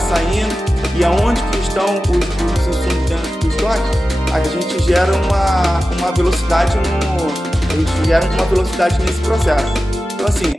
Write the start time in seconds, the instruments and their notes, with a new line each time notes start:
Already playing: detuned saw bass F1, tine electric piano G3 D#4 F4 A4, analog synth pad G4 D#5 A5
0.07 snare
0.16 snare, closed hi-hat
0.25 snare
0.33 kick, closed hi-hat, shaker
0.42 snare
0.50 snare, closed hi-hat
0.59 closed hi-hat
0.66 detuned saw bass C2, kick, closed hi-hat, shaker
0.76 snare, shaker
0.83 snare, closed hi-hat
0.93 snare
1.00 tine electric piano G3 D#4 F4 A4, closed hi-hat, shaker
1.11 snare
1.16 detuned saw bass F1, tine electric piano G3 D#4 F4, kick, closed hi-hat
1.22 tine electric piano A4
1.36 snare, closed hi-hat, shaker
1.53 snare, closed hi-hat
1.70 closed hi-hat, shaker
1.79 snare
1.87 closed hi-hat
1.96 closed hi-hat
2.04 kick, closed hi-hat, shaker
2.13 detuned saw bass G1, snare, shaker
2.21 snare, closed hi-hat
2.30 snare, shaker
2.37 tine electric piano G3 D#4 F4 G4, snare, closed hi-hat, shaker
2.47 snare, shaker
2.53 detuned saw bass C2, tine electric piano G3 C4 D#4, analog synth pad A#4 D#5 C6, vibraphone C5, kick, closed hi-hat
2.59 tine electric piano A#4
2.72 closed hi-hat, shaker
2.82 vibraphone A#4, snare
2.90 snare, closed hi-hat
2.99 snare
3.07 kick, closed hi-hat, shaker
3.16 snare
3.24 snare, closed hi-hat
3.33 closed hi-hat
3.41 detuned saw bass G1, kick, closed hi-hat, shaker
3.50 vibraphone A#4, snare, shaker
3.58 snare, closed hi-hat
3.67 snare
3.74 tine electric piano G3 C4 D#4 A#4, closed hi-hat, shaker
3.84 vibraphone A#4, snare
3.90 detuned saw bass C2, tine electric piano G3 C4 D#4, vibraphone C5, kick, closed hi-hat
3.96 tine electric piano A#4
4.10 snare, closed hi-hat, shaker
4.27 snare, closed hi-hat
4.44 vibraphone D5, closed hi-hat, shaker
4.61 vibraphone C5, closed hi-hat
4.70 snare, closed hi-hat
4.79 kick, closed hi-hat, shaker
4.87 detuned saw bass D#2, snare, closed hi-hat, shaker
4.96 snare, closed hi-hat
5.05 snare
5.11 tine electric piano G3 C4 D#4 A#4, snare, closed hi-hat, shaker
5.21 detuned saw bass G1, snare
5.27 detuned saw bass D2, tine electric piano F3 C4 D4, analog synth pad C5 F5 D6, kick, closed hi-hat
5.33 tine electric piano A4
5.47 closed hi-hat, shaker
5.56 snare
5.64 snare, closed hi-hat
5.73 snare
5.81 kick, closed hi-hat, shaker
5.91 snare
5.98 snare, closed hi-hat
6.07 closed hi-hat
6.16 detuned saw bass A1, kick, closed hi-hat, shaker
6.25 snare, shaker
6.32 snare, closed hi-hat
6.42 snare
6.49 tine electric piano F3 C4 D4 A4, closed hi-hat, shaker
6.59 snare
6.64 detuned saw bass D2, tine electric piano F3 C4, kick, closed hi-hat
6.68 tine electric piano D4 A4
6.84 snare, closed hi-hat, shaker
7.01 snare, closed hi-hat
7.19 closed hi-hat, shaker
7.27 snare
7.35 closed hi-hat
7.45 snare, closed hi-hat
7.53 kick, snare, closed hi-hat, shaker
7.62 detuned saw bass F2, snare, closed hi-hat, shaker
7.69 snare, closed hi-hat
7.79 kick, snare, shaker
7.86 tine electric piano F3 C4 D4 A4, snare, closed hi-hat, shaker
7.96 snare, closed hi-hat, shaker
8.01 detuned saw bass G1, tine electric piano G3 A#3 F4, analog synth pad A4, vibraphone C5, kick, closed hi-hat
8.07 tine electric piano A4
8.22 closed hi-hat, shaker
8.30 vibraphone A#4, snare
8.38 snare, closed hi-hat
8.47 snare
8.55 kick, closed hi-hat, shaker
8.65 snare
8.73 snare, closed hi-hat
8.82 closed hi-hat
8.89 detuned saw bass D2, kick, closed hi-hat, shaker
8.99 snare, shaker
9.07 vibraphone F4, snare, closed hi-hat
9.16 snare
9.23 tine electric piano G3 A#3 F4 A4, closed hi-hat, shaker
9.33 snare
9.39 detuned saw bass G1, tine electric piano G3 A#3, vibraphone F4, kick, closed hi-hat
9.43 tine electric piano F4 A4
9.58 snare, closed hi-hat, shaker
9.67 vibraphone F4
9.75 snare, closed hi-hat
9.93 closed hi-hat, shaker
10.10 closed hi-hat
10.19 snare, closed hi-hat
10.27 kick, closed hi-hat, shaker
10.36 detuned saw bass A#1, snare, closed hi-hat, shaker
10.44 snare, closed hi-hat